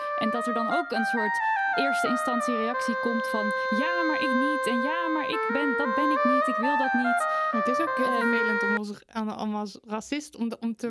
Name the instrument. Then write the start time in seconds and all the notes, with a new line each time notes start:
oboe
0.00 D5
0.35 D#5
0.71 F5
0.94 G5
1.17 A#5
1.40 A5
1.57 G5
1.74 F5
2.06 D#5
2.40 D5
2.74 C5
5.32 A4
5.50 A#4
5.85 C5
6.17 D5
6.42 D#5
6.63 A5
6.84 G5
7.04 F5
7.20 D#5
7.53 D5
7.87 C5
8.21 A#4